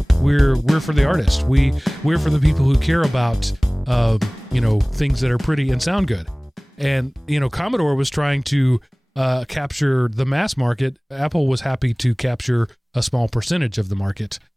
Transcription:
0.10 analog synth bass E1, kick, closed hi-hat
0.39 analog synth bass E1, kick, closed hi-hat
0.55 closed hi-hat
0.69 snare, clap, closed hi-hat
0.98 analog synth bass D#2, kick, closed hi-hat
1.14 closed hi-hat
1.28 analog synth bass D2, kick, closed hi-hat
1.43 closed hi-hat
1.56 analog synth bass D2, kick, closed hi-hat
1.72 closed hi-hat
1.86 snare, clap, closed hi-hat
2.15 analog synth bass D2, open hi-hat
2.31 closed hi-hat
2.45 analog synth bass E2, kick, closed hi-hat
2.74 analog synth bass D2, kick, closed hi-hat
2.90 closed hi-hat
3.04 snare, clap, closed hi-hat
3.33 analog synth bass G1, closed hi-hat
3.49 closed hi-hat
3.63 analog synth bass F#1, kick, closed hi-hat
3.92 analog synth bass F#1, closed hi-hat
4.08 closed hi-hat
4.21 snare, clap, closed hi-hat
4.38 closed hi-hat
4.51 analog synth bass F#1, open hi-hat
4.66 closed hi-hat
4.80 analog synth bass E1, kick, closed hi-hat
4.96 closed hi-hat
5.10 analog synth bass E1, kick, closed hi-hat
5.26 closed hi-hat
5.39 snare, clap, closed hi-hat
5.69 analog synth bass D#2, kick, closed hi-hat
5.84 closed hi-hat
5.98 analog synth bass D2, kick, closed hi-hat
6.14 closed hi-hat
6.27 analog synth bass D2, kick, closed hi-hat
6.43 closed hi-hat
6.57 snare, clap, closed hi-hat
6.73 closed hi-hat
6.86 analog synth bass D2, open hi-hat
7.02 closed hi-hat
7.16 analog synth bass E2, kick, closed hi-hat
7.45 analog synth bass D2, kick, closed hi-hat
7.61 closed hi-hat
7.75 snare, clap, closed hi-hat
8.04 analog synth bass G1, closed hi-hat
8.20 closed hi-hat
8.33 analog synth bass F#1, kick, closed hi-hat
8.62 analog synth bass F#1, kick, closed hi-hat
8.78 closed hi-hat
8.92 snare, clap, closed hi-hat
9.08 closed hi-hat
9.21 analog synth bass F#1, open hi-hat
9.37 closed hi-hat
9.51 analog synth bass E1, kick, clap
9.67 analog synth bass E1
9.81 analog synth bass A1, clap
9.96 analog synth bass B1, clap
10.10 analog synth bass A2, clap
10.25 analog synth bass A1
10.40 clap
10.55 analog synth bass A#1, clap

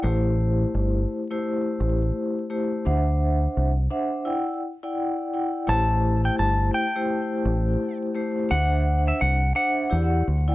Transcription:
0.02 fingered electric bass A1, vibraphone A3 E4 G4 C5
0.75 fingered electric bass G1
1.31 vibraphone A3 E4 G4 C5
1.80 fingered electric bass A1
2.50 vibraphone A3 E4 G4 C5
2.85 fingered electric bass D2, vibraphone D4 C5 E5 F#5
3.57 fingered electric bass C2
3.90 vibraphone D4 C5 E5 F#5
4.25 vibraphone E4 D5 F#5 G5
4.83 vibraphone E4 D5 F#5 G5
5.33 vibraphone E4 D5 F#5 G5
5.67 fingered electric bass A1, vibraphone A3 E4 G4 C5, clean electric guitar A5
6.25 clean electric guitar G5
6.39 fingered electric bass G1, clean electric guitar A5
6.74 clean electric guitar G5
6.95 vibraphone A3 E4 G4 C5
7.45 fingered electric bass A1
8.15 vibraphone A3 E4 G4 C5
8.50 fingered electric bass D2, vibraphone D4 C5 E5 F#5, clean electric guitar F#5
9.08 clean electric guitar E5
9.21 fingered electric bass C2, clean electric guitar F#5
9.55 vibraphone D4 C5 E5 F#5, clean electric guitar F#5
9.90 fingered electric bass E2, vibraphone E4 G4 D5 F#5
10.28 fingered electric bass D2
10.48 vibraphone E4 D5 F#5 G5

